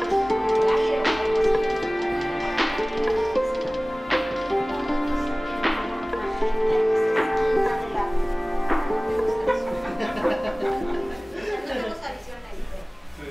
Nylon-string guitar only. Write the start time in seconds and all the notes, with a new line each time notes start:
0.11 G4
0.30 A4
1.06 A4
1.45 G4
1.82 F4
2.78 A4
3.17 A#4
3.35 C5
4.12 C5
4.50 G4
4.69 F4
4.89 D4
5.84 F4
6.22 G4
6.41 A4
7.18 A4
7.56 G4
7.94 F4
8.90 A4
9.28 A#4
9.47 C5
10.24 C5
10.62 G4
10.81 F4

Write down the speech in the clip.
este, ponerle aire o algo así, alguna, alguna. Pero yo estoy diciendo, qué bonito se ve el color magenta en esa esquina de la... No tengo sea, no tengo visión. Este. Sí.